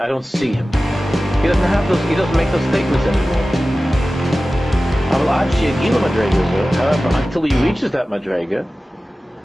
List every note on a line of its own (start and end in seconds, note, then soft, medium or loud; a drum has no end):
0.34 snare medium
0.53 mid tom medium
0.73 0.92 G1 medium
0.73 1.14 G2 medium
0.73 1.11 D3 medium
0.73 0.95 G3 loud
0.73 0.93 A#3 loud
0.73 0.93 D4 loud
0.73 kick loud
0.73 open hi-hat medium
0.93 1.12 G1 medium
0.93 1.14 G3 medium
0.93 1.13 A#3 medium
0.93 1.14 D4 medium
1.13 1.49 G1 medium
1.13 1.33 D3 medium
1.13 1.34 G3 medium
1.13 1.32 A#3 medium
1.13 1.33 D4 medium
1.13 snare loud
1.13 open hi-hat medium
1.33 1.74 G2 medium
1.33 1.52 D3 medium
1.33 1.54 G3 medium
1.33 1.53 A#3 medium
1.33 1.53 D4 medium
1.33 kick medium
1.53 1.72 G2 medium
1.53 1.92 D3 medium
1.53 1.74 G3 medium
1.53 1.72 A#3 medium
1.53 1.72 D4 medium
1.53 kick loud
1.53 open hi-hat medium
1.73 1.92 G1 medium
1.73 1.94 G3 medium
1.73 1.94 A#3 medium
1.73 1.94 D4 medium
1.73 kick medium
1.93 2.29 A#1 medium
1.93 2.32 G2 medium
1.93 2.32 D3 medium
1.93 2.14 G3 medium
1.93 2.13 A#3 medium
1.93 2.12 D4 medium
1.93 snare loud
1.93 open hi-hat medium
2.13 2.33 G3 medium
2.13 2.33 A#3 medium
2.13 2.32 D4 medium
2.33 2.52 C2 medium
2.33 2.72 C3 medium
2.33 2.54 G3 loud
2.33 2.54 C4 loud
2.33 2.52 D#4 loud
2.33 kick loud
2.33 open hi-hat medium
2.53 2.72 C2 medium
2.53 2.73 G3 medium
2.53 2.73 C4 medium
2.53 2.73 D#4 medium
2.73 2.92 C2 medium
2.73 2.92 C3 medium
2.73 2.93 G3 medium
2.73 2.92 C4 medium
2.73 2.91 D#4 medium
2.73 snare loud
2.73 open hi-hat medium
2.92 3.12 C2 medium
2.92 3.11 C3 medium
2.92 3.13 G3 medium
2.92 3.13 C4 medium
2.92 3.13 D#4 medium
2.92 kick medium
3.12 3.49 C2 medium
3.12 3.52 C3 medium
3.12 3.36 G3 medium
3.12 3.35 C4 medium
3.12 3.33 D#4 medium
3.12 kick loud
3.12 open hi-hat medium
3.34 3.54 G3 medium
3.34 3.55 C4 medium
3.34 3.54 D#4 medium
3.34 kick medium
3.53 3.72 C2 medium
3.53 3.91 C3 loud
3.53 3.75 G3 medium
3.53 3.73 C4 loud
3.53 3.72 D#4 medium
3.53 snare loud
3.53 open hi-hat medium
3.73 3.92 D#2 medium
3.73 3.92 G3 medium
3.73 3.93 C4 medium
3.73 3.92 D#4 medium
3.92 4.11 F1 loud
3.92 4.54 F2 loud
3.92 4.32 C3 loud
3.92 4.15 F3 medium
3.92 4.14 A3 loud
3.92 4.12 C4 loud
3.92 kick loud
3.92 open hi-hat medium
4.13 4.31 F1 loud
4.13 4.33 F3 medium
4.13 4.34 A3 medium
4.13 4.34 C4 medium
4.23 snare soft
4.33 4.68 F1 medium
4.33 4.53 C3 medium
4.33 4.54 F3 medium
4.33 4.53 A3 medium
4.33 4.53 C4 medium
4.33 snare loud
4.33 open hi-hat medium
4.53 4.93 F2 medium
4.53 4.71 C3 medium
4.53 4.72 F3 medium
4.53 4.72 A3 medium
4.53 4.72 C4 medium
4.53 kick medium
4.72 4.90 F2 medium
4.72 5.12 C3 medium
4.72 4.93 F3 medium
4.72 4.91 A3 medium
4.72 4.90 C4 medium
4.72 kick loud
4.72 open hi-hat medium
4.91 5.10 F1 medium
4.91 5.12 F3 medium
4.91 5.12 A3 medium
4.91 5.13 C4 medium
4.91 kick medium
5.12 5.48 C2 loud
5.12 5.51 F2 medium
5.12 5.51 C3 loud
5.12 5.33 F3 loud
5.12 5.31 A3 loud
5.12 5.30 C4 loud
5.12 snare loud
5.12 open hi-hat medium
5.31 5.52 F3 medium
5.31 5.52 A3 medium
5.31 5.52 C4 medium
5.52 5.70 F1 medium
5.52 5.92 F2 medium
5.52 5.90 C3 loud
5.52 5.72 F3 loud
5.52 5.71 A3 loud
5.52 5.69 C4 loud
5.52 kick loud
5.52 open hi-hat medium
5.71 5.91 F1 medium
5.71 5.90 F3 medium
5.71 5.91 A3 medium
5.71 5.92 C4 medium
5.82 snare soft
5.91 6.10 F1 medium
5.91 6.11 C3 medium
5.91 6.11 F3 medium
5.91 6.11 A3 medium
5.91 6.10 C4 medium
5.91 snare loud
5.91 open hi-hat medium
6.11 6.30 F1 medium
6.11 6.52 F2 medium
6.11 6.29 C3 medium
6.11 6.30 F3 medium
6.11 6.31 A3 medium
6.11 6.31 C4 medium
6.30 6.67 F1 medium
6.30 6.70 C3 medium
6.30 6.52 F3 medium
6.30 6.51 A3 medium
6.30 6.50 C4 medium
6.30 kick loud
6.30 snare medium
6.51 6.71 F3 medium
6.51 6.71 A3 medium
6.51 6.72 C4 medium
6.71 6.89 F1 medium
6.71 7.10 F2 medium
6.71 7.10 C3 loud
6.71 6.93 F3 loud
6.71 6.92 A3 loud
6.71 6.91 C4 loud
6.71 snare medium
6.92 7.09 A1 medium
6.92 7.10 F3 medium
6.92 7.11 A3 medium
6.92 7.10 C4 medium
6.92 snare loud
7.10 7.22 A#1 medium
7.10 7.22 A#2 loud
7.10 7.23 F3 loud
7.10 7.23 A#3 loud
7.10 7.23 D4 loud
7.10 kick loud
7.10 snare medium
7.50 7.69 A#1 medium
7.50 7.66 A#2 loud
7.50 7.67 F3 loud
7.50 7.67 A#3 loud
7.50 7.67 D4 loud
7.50 kick loud
7.50 crash medium